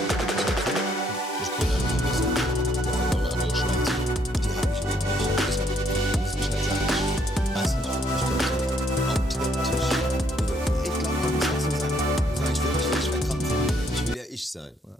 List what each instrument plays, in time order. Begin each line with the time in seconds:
Already playing: analog synth pad G3 B4 F#5, riser
0.09 felt piano G3 D4 F#4 B4, supersaw synth D4 F#4 G4 B4 F#5, soft synth lead F#5, kick, snare, closed hi-hat
0.20 snare
0.29 supersaw synth D4 F#4 G4 B4 F#5, snare, closed hi-hat
0.37 felt piano G3 D4 F#4 B4, snare, closed hi-hat
0.48 kick, snare, closed hi-hat
0.57 snare
0.66 felt piano G3 D4 F#4 B4, supersaw synth D4 F#4 G4 B4 F#5, soft synth lead G5, snare, closed hi-hat
0.71 closed hi-hat
0.76 supersaw synth D4 F#4 G4 B4 F#5, snare
0.86 supersaw synth D4 F#4 G4 B4 F#5
0.95 supersaw synth D4 F#4 G4 B4 F#5
1.14 supersaw synth D4 F#4 G4 B4 A5
1.33 supersaw synth D4 F#4 G4 B4 G5
1.52 supersaw synth D4 F#4 G4 B4 F#5
1.61 analog synth bass B1, analog synth pad D3 B3 A4, supersaw synth D4 F#4 A4 B4 F#5, soft synth lead A4, digital synth lead F#6, kick, closed hi-hat, crash, impact
1.80 analog synth bass B1, supersaw synth D4 F#4 A4 B4 F#5, digital synth lead F#6, closed hi-hat
1.89 closed hi-hat
1.99 closed hi-hat
2.18 analog synth bass B1, supersaw synth D4 F#4 A4 B4 F#5, soft synth lead E4, digital synth lead F#6, closed hi-hat
2.22 closed hi-hat
2.27 analog synth bass B1, supersaw synth D4 F#4 A4 B4 F#5, digital synth lead F#6
2.36 analog synth bass B1, supersaw synth D4 F#4 A4 B4 F#5, digital synth lead F#6, snare, closed hi-hat
2.46 analog synth bass B1, supersaw synth D4 F#4 A4 B4 F#5, soft synth lead F#4, digital synth lead F#6
2.55 closed hi-hat
2.65 closed hi-hat
2.74 closed hi-hat
2.84 closed hi-hat
2.93 analog synth bass B1, supersaw synth D4 F#4 A4 B4 F#5, digital synth lead F#6, closed hi-hat
3.12 analog synth bass B1, supersaw synth D4 F#4 A4 B4 F#5, soft synth lead B4, digital synth lead F#6, kick, closed hi-hat
3.31 analog synth bass B1, supersaw synth D4 F#4 A4 B4 F#5, digital synth lead F#6, closed hi-hat
3.40 closed hi-hat
3.50 closed hi-hat
3.69 analog synth bass B1, supersaw synth D4 F#4 A4 B4 F#5, soft synth lead F#4, digital synth lead F#6, closed hi-hat
3.73 closed hi-hat
3.78 analog synth bass B1, supersaw synth D4 F#4 A4 B4 F#5, digital synth lead F#6
3.87 analog synth bass B1, supersaw synth D4 F#4 A4 B4 F#5, digital synth lead F#6, snare, closed hi-hat
3.97 analog synth bass B1, supersaw synth D4 F#4 A4 B4 F#5, soft synth lead F#4, digital synth lead F#6
4.06 closed hi-hat
4.16 kick, closed hi-hat
4.25 closed hi-hat
4.35 kick, closed hi-hat
4.44 analog synth bass G1, supersaw synth D4 F#4 G4 B4 F#5, analog synth pad D5, digital synth lead F#6, closed hi-hat
4.63 analog synth bass G1, supersaw synth D4 F#4 G4 B4 F#5, soft synth lead D5, digital synth lead F#6, kick, closed hi-hat
4.82 analog synth bass G1, supersaw synth D4 F#4 G4 B4 F#5, digital synth lead F#6, closed hi-hat
4.91 closed hi-hat
5.01 closed hi-hat
5.19 analog synth bass G1, supersaw synth D4 F#4 G4 B4 F#5, soft synth lead A4, digital synth lead F#6, closed hi-hat
5.24 closed hi-hat
5.29 analog synth bass G1, supersaw synth D4 F#4 G4 B4 F#5, digital synth lead F#6
5.38 analog synth bass G1, supersaw synth D4 F#4 G4 B4 F#5, digital synth lead F#6, snare, closed hi-hat
5.48 analog synth bass G1, supersaw synth D4 F#4 G4 B4 F#5, soft synth lead B4, digital synth lead F#6
5.57 closed hi-hat
5.67 closed hi-hat
5.76 closed hi-hat
5.86 closed hi-hat
5.95 analog synth bass G1, supersaw synth D4 F#4 G4 B4 F#5, digital synth lead F#6, closed hi-hat
6.14 analog synth bass G1, supersaw synth D4 F#4 G4 B4 F#5, soft synth lead F#5, digital synth lead F#6, kick, closed hi-hat
6.33 analog synth bass G1, supersaw synth D4 F#4 G4 B4 F#5, digital synth lead F#6, closed hi-hat
6.42 closed hi-hat
6.52 closed hi-hat
6.70 analog synth bass G1, supersaw synth D4 F#4 G4 B4 F#5, soft synth lead G5, digital synth lead F#6, closed hi-hat
6.75 closed hi-hat
6.80 analog synth bass G1, supersaw synth D4 F#4 G4 B4 F#5, digital synth lead F#6
6.89 analog synth bass G1, supersaw synth D4 F#4 G4 B4 F#5, digital synth lead F#6, snare, closed hi-hat
6.99 analog synth bass G1, supersaw synth D4 F#4 G4 B4 F#5, soft synth lead A5, digital synth lead F#6
7.08 closed hi-hat
7.18 analog synth bass G1, supersaw synth D4 F#4 G4 B4 A5, digital synth lead A6, kick, closed hi-hat
7.27 closed hi-hat
7.36 analog synth bass G2, supersaw synth D4 F#4 G4 B4 G5, digital synth lead G6, kick, closed hi-hat
7.46 closed hi-hat
7.55 analog synth bass G2, supersaw synth D4 F#4 G4 B4 F#5, digital synth lead F#6
7.65 analog synth bass C2, analog synth pad C3 E4, supersaw synth C4 E4 G4 B4 E5, soft synth lead E5, digital synth lead E6, kick, closed hi-hat
7.84 analog synth bass C2, supersaw synth C4 E4 G4 B4 E5, digital synth lead E6, closed hi-hat
7.93 closed hi-hat
8.02 closed hi-hat
8.21 analog synth bass C2, supersaw synth C4 E4 G4 B4 E5, soft synth lead B4, digital synth lead E6, closed hi-hat
8.26 closed hi-hat
8.31 analog synth bass C2, supersaw synth C4 E4 G4 B4 E5, digital synth lead E6
8.40 analog synth bass C2, supersaw synth C4 E4 G4 B4 E5, digital synth lead E6, snare, closed hi-hat
8.50 analog synth bass C2, supersaw synth C4 E4 G4 B4 E5, soft synth lead C5, digital synth lead E6
8.59 closed hi-hat
8.69 closed hi-hat
8.78 closed hi-hat
8.87 closed hi-hat
8.97 analog synth bass C2, supersaw synth C4 E4 G4 B4 E5, digital synth lead E6, closed hi-hat
9.16 analog synth bass C2, supersaw synth C4 E4 G4 B4 E5, soft synth lead E5, digital synth lead E6, kick, closed hi-hat
9.35 analog synth bass C2, supersaw synth C4 E4 G4 B4 E5, digital synth lead E6, closed hi-hat
9.44 closed hi-hat
9.54 closed hi-hat
9.72 analog synth bass C2, supersaw synth C4 E4 G4 B4 E5, soft synth lead B4, digital synth lead E6, closed hi-hat
9.77 closed hi-hat
9.82 analog synth bass C2, supersaw synth C4 E4 G4 B4 E5, digital synth lead E6
9.91 analog synth bass C2, supersaw synth C4 E4 G4 B4 E5, digital synth lead E6, snare, closed hi-hat
10.01 analog synth bass C2, supersaw synth C4 E4 G4 B4 E5, soft synth lead C5, digital synth lead E6
10.10 closed hi-hat
10.20 kick, closed hi-hat
10.29 closed hi-hat
10.38 kick, closed hi-hat
10.48 analog synth bass D2, analog synth pad D3 C4 F#4, supersaw synth C4 D4 F#4 A4 D5, digital synth lead D6, closed hi-hat
10.67 analog synth bass D2, supersaw synth C4 D4 F#4 A4 D5, soft synth lead C5, digital synth lead D6, kick, closed hi-hat
10.86 analog synth bass D2, supersaw synth C4 D4 F#4 A4 D5, digital synth lead D6, closed hi-hat
10.95 closed hi-hat
11.04 closed hi-hat
11.23 analog synth bass D2, supersaw synth C4 D4 F#4 A4 D5, soft synth lead F#4, digital synth lead D6, closed hi-hat
11.28 closed hi-hat
11.33 analog synth bass D2, supersaw synth C4 D4 F#4 A4 D5, digital synth lead D6
11.42 analog synth bass D2, supersaw synth C4 D4 F#4 A4 D5, digital synth lead D6, snare, closed hi-hat
11.51 analog synth bass D2, supersaw synth C4 D4 F#4 A4 D5, soft synth lead A4, digital synth lead D6
11.61 closed hi-hat
11.70 closed hi-hat
11.80 closed hi-hat
11.89 closed hi-hat
11.99 analog synth bass D2, supersaw synth C4 D4 F#4 A4 D5, digital synth lead D6, closed hi-hat
12.18 analog synth bass D2, supersaw synth C4 D4 F#4 A4 D5, soft synth lead D5, digital synth lead D6, kick, closed hi-hat
12.37 analog synth bass D2, supersaw synth C4 D4 F#4 A4 D5, digital synth lead D6, closed hi-hat
12.46 closed hi-hat
12.55 closed hi-hat
12.74 analog synth bass D2, supersaw synth C4 D4 F#4 A4 D5, soft synth lead B4, digital synth lead D6, closed hi-hat
12.79 closed hi-hat
12.84 analog synth bass D2, supersaw synth C4 D4 F#4 A4 D5, digital synth lead D6
12.93 analog synth bass D2, supersaw synth C4 D4 F#4 A4 D5, digital synth lead D6, snare, closed hi-hat, high tom
13.03 analog synth bass D2, supersaw synth C4 D4 F#4 A4 D5, soft synth lead F#4, digital synth lead D6, high tom
13.12 closed hi-hat
13.22 kick, closed hi-hat, mid tom
13.31 closed hi-hat, mid tom
13.40 closed hi-hat, mid tom
13.50 analog synth bass D2, supersaw synth C4 D4 F#4 A4 D5, digital synth lead D6, closed hi-hat, mid tom
13.59 mid tom
13.69 analog synth bass B1, analog synth pad A3 A4, supersaw synth D4 F#4 A4 B4 F#5, soft synth lead A4, digital synth lead F#6, kick, closed hi-hat, crash
13.87 analog synth bass B1, supersaw synth D4 F#4 A4 B4 F#5, digital synth lead F#6, closed hi-hat
13.97 closed hi-hat
14.06 closed hi-hat